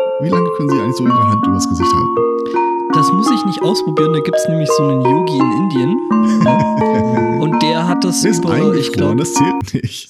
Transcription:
handbells
Already playing: A4 C5 A5
0.32 A4 C6
0.69 F4 C6
1.06 A#3
1.10 C#6
1.43 C#4
1.80 F4 C#6
2.17 A#4
2.54 F4 A#5
2.90 C#4 C#6
3.26 D#4 D#6
3.61 F#4
3.97 A#4 D#6
4.33 D#5
4.69 A#4 C6
5.05 F#4 A#5
5.40 D#4 C6
5.76 F4
6.11 A3 C6
6.41 C6
6.46 D#5 A#5
6.81 A4 A5
7.17 F4 A5
7.52 A#3 A#5
7.89 C#4
8.25 F4
8.60 A#4
8.99 F4
9.36 C#4 A#5

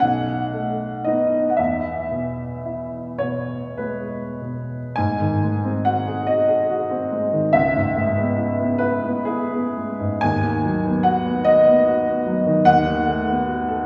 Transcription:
upright piano
0.00 B1 F#5
0.53 A3
1.04 B3 D#4 D#5
1.50 F#5
1.57 E2 E5
2.11 B2
2.65 E4
3.19 B2 C#5
3.77 G#3 B4
4.42 B2
4.96 G#2 G#5
5.21 D#3
5.43 G#3
5.64 C4
5.85 F#4 F#5
6.07 G#4
6.27 F#4 D#5
6.49 G#4
6.70 F#4
6.91 C4
7.12 G#3
7.33 D#3
7.53 C#2 E5
7.75 G#2
7.96 G#3
8.18 B3
8.38 E4
8.59 B3
8.78 E4 B4
9.03 B3
9.25 E4 G#4
9.51 B3
9.77 G#3
10.00 G#2
10.21 D#2 G#5
10.45 D#3
10.65 F#3
10.85 B3
11.03 F#4 F#5
11.25 B3
11.44 F#4 D#5
11.67 B3
11.87 F#4
12.07 B3
12.26 F#3
12.46 D#3
12.65 D#2 F#5
12.86 D#3
13.06 A3
13.27 B3
13.48 F#4
13.68 A4

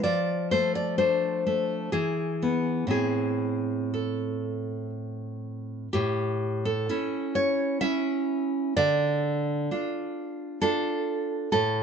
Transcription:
nylon-string guitar
0.03 F3 D5
0.51 A3 C5
0.75 D5
0.98 A3 D4 C5
1.47 A3
1.92 E3 G#4
2.42 B3
2.87 A2 C4 E4 G#4
3.94 A4
5.93 A2 G4
6.65 A4
6.89 C#4 E4
7.35 C#5
7.81 C#4 E4 E5
8.77 D3 D5
9.71 D4 F4
10.62 D4 F4 A4
11.52 A2 A4

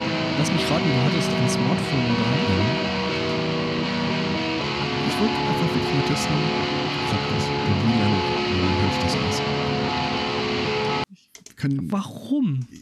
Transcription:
overdriven electric guitar
0.07 E3 A3 C4 E4
0.31 A3 C4 E4
0.56 E3 G3 B3 E4
0.82 G3 B3 E4
1.07 E3 G3 B3 E4
1.83 G3 B3 E4
2.08 E3 G3 B3 E4
2.32 G3 B3 E4
2.58 E3 G3 B3 E4
2.84 G3 B3 E4
3.08 E3 G3 B3 E4
3.83 G3 B3 E4
4.08 E3 G3 B3 E4
4.34 G3 B3 E4
4.59 D3 A3 C4 F#4 A4
4.84 C4 F#4 A4
5.09 D3 A3 C4 F#4 A4
5.85 C4 F#4 A4
6.10 A3 C4 F#4 A4
6.35 C4 F#4 A4
6.60 D3 A3 C4 F#4 A4
6.86 C4 F#4 A4
7.10 D3 A3 C4 F#4 A4
7.87 C4 F#4 A4
8.12 A3 C4 F#4 A4
8.37 C4 F#4 A4
8.62 D3 A3 C4 F#4 A4
8.87 C4 F#4 A4
9.12 D3 A3 C4 F#4 A4
9.88 C4 F#4 A4
10.14 A3 C4 F#4 A4
10.39 C4 F#4 A4
10.64 D3 A3 C4 F#4 A4
10.89 C4 F#4 A4

